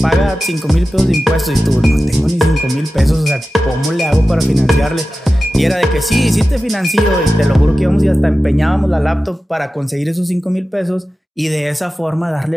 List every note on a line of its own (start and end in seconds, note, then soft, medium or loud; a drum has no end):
0.12 0.25 D2 medium
0.12 kick medium
0.12 cross-stick medium
0.12 shaker soft
0.28 shaker soft
0.41 claves medium
0.41 shaker medium
0.57 shaker soft
0.70 kick loud
0.70 shaker soft
0.85 shaker soft
0.98 1.11 C2 medium
0.98 shaker medium
1.14 claves medium
1.14 shaker soft
1.27 kick medium
1.27 cross-stick medium
1.27 shaker soft
1.42 shaker soft
1.55 1.80 A1 medium
1.55 shaker medium
1.71 shaker soft
1.84 2.08 D2 medium
1.84 kick medium
1.84 claves medium
1.84 shaker soft
2.00 shaker soft
2.13 2.26 D2 medium
2.13 shaker medium
2.28 shaker soft
2.41 kick medium
2.41 cross-stick medium
2.41 shaker soft
2.56 claves medium
2.56 shaker soft
2.69 shaker medium
2.85 shaker soft
2.98 3.11 D2 loud
2.98 kick loud
2.98 shaker soft
3.13 shaker soft
3.26 claves medium
3.26 shaker medium
3.42 shaker soft
3.55 kick medium
3.55 cross-stick loud
3.55 shaker soft
3.71 shaker soft
3.84 shaker medium
3.99 claves medium
3.99 shaker soft
4.12 4.37 A1 medium
4.12 kick loud
4.12 shaker soft
4.28 shaker soft
4.41 4.66 C2 medium
4.41 shaker medium
4.56 shaker soft
4.69 4.83 D2 medium
4.69 kick medium
4.69 cross-stick medium
4.69 claves medium
4.69 shaker soft
4.85 shaker soft
4.98 shaker medium
5.13 shaker soft
5.26 kick loud
5.26 shaker soft
5.41 claves medium
5.41 shaker soft
5.54 5.68 C2 medium
5.54 shaker medium
5.70 shaker soft
5.83 kick medium
5.83 cross-stick loud
5.83 shaker soft
5.99 shaker soft
6.12 6.37 A1 medium
6.12 claves medium
6.12 shaker medium
6.28 shaker soft
6.41 kick medium
6.41 shaker soft
6.57 shaker soft
6.69 shaker medium
6.85 claves medium
6.85 shaker soft
6.98 kick medium
6.98 cross-stick medium
6.98 shaker soft
7.14 shaker soft
7.26 7.51 A1 medium
7.26 shaker medium
7.42 shaker soft
7.55 9.23 D2 medium
7.55 kick loud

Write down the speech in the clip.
Paga 5 mil pesos de impuestos. Y tú, no tengo ni 5 mil pesos, o sea, ¿cómo le hago para financiarle? Y era de que sí, sí te financio y te lo juro que íbamos y hasta empeñábamos la laptop para conseguir esos 5 mil pesos y de esa forma darle